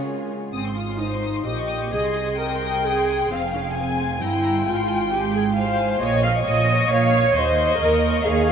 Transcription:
Already playing: cello section C#3, viola section G#3 C#4, violin section F4 G#4
0.52 double bass section G#1, cello section G#2, viola section C4, violin section D#6
0.65 violin section C6
0.76 viola section F4, violin section D#6
0.88 violin section C6
0.99 viola section D#4, violin section C5 D#6
1.13 violin section C6
1.23 violin section D#6
1.35 violin section C6
1.45 double bass section A#1, cello section A#2, viola section G4, violin section D#5 D#6
1.57 violin section C#6
1.69 violin section D#6
1.81 violin section C#6
1.91 double bass section C2, cello section C3, viola section G#4, violin section D#5 D#6
2.04 violin section C6
2.16 violin section D#6
2.28 violin section C6
2.38 viola section A#4, violin section G5 D#6
2.52 violin section C6
2.64 violin section D#6
2.76 violin section C6
2.85 viola section G#4, violin section D#6
2.98 violin section C6
3.09 violin section D#6
3.20 violin section C6
3.30 double bass section F1, cello section F2, viola section C4, violin section F5
3.42 violin section G#5
3.53 viola section C#4, violin section F5
3.65 violin section G#5
3.74 viola section C4, violin section F5 G#5
3.88 violin section G#5
3.99 violin section F5
4.10 violin section G#5
4.20 double bass section G1, cello section G2, viola section E4, violin section G5 A#5
4.33 violin section C6
4.43 violin section A#5
4.54 violin section C6
4.65 double bass section G#1, cello section G#2, viola section F4, violin section G#5
4.76 violin section C6
4.87 violin section G#5
4.99 violin section C6
5.12 viola section G4, violin section G#5
5.22 violin section C6
5.33 viola section G#4, violin section G#5
5.44 violin section C6
5.54 viola section C5, violin section F5 G#5
5.67 violin section C6
5.78 violin section G#5
5.90 violin section C6
6.00 double bass section A#1, cello section A#2, viola section C#5, violin section D#5
6.24 viola section F5, violin section C#6
6.44 double bass section A#1, cello section A#2, violin section C#5, viola section D#5
6.68 violin section C#6
6.90 double bass section A#1, cello section A#2, viola section C#5, violin section F5
7.13 violin section C#6
7.35 double bass section D#2, cello section D#2, viola section C5, violin section D#5 C#6
7.58 violin section C#6
7.80 double bass section D#2, cello section D#2, viola section A#4
8.04 violin section C#6
8.26 double bass section D#2, cello section D#2, viola section G#4, violin section F5

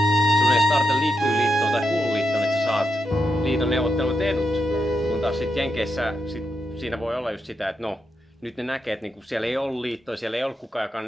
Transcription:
Already playing: harp G#2 G#4, violin A#5
1.20 harp C#4 E4 G#4, violin G#5
1.83 violin E5
3.08 harp G#1 D#2, violin B4
4.70 harp G#4 B4 D#5

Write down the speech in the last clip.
sun ei tarvitse liittyä liittoon tai kuulu liittoon, että sä saat mm. liiton neuvottelevat edut. Mm. Kun taas sitten Jenkeissä sit, siinä voi olla just sitä, että no, nyt ne näkee, että niinku siellä ei ollut liittoa, siellä ei ollut kukaan, joka on